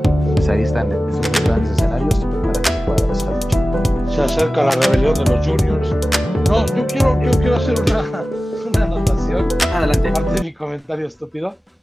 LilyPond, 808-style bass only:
\new Staff \with { instrumentName = "808-style bass" } { \clef bass \time 4/4 \key e \minor \tempo 4 = 138 d,8. d,4~ d,16 e,4~ e,16 d,8. | e,,8 g,,16 e,,8 fis,,16 e,,8 e,16 e,,16 e,,16 e,,8 g,,16. e,,16. | e,,8. e,,4~ e,,16 b,4~ b,16 e,,8 e,16 | d,8. d,8. d,8. fis16 d,16 d,8 fis16 r8 |
d,8. d,8 e,8. r2 | e,,8 g,,16 e,,8 fis,,16 e,,8 e,16 e,,16 e,,16 e,,8 g,,16. e,,16. | }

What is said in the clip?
Pues ahí están estos dos grandes escenarios para que se pueda dar esa lucha. Se acerca la rebelión de los juniors. No, yo quiero, yo quiero hacer una, una anotación. Adelante. Aparte de mi comentario estúpido.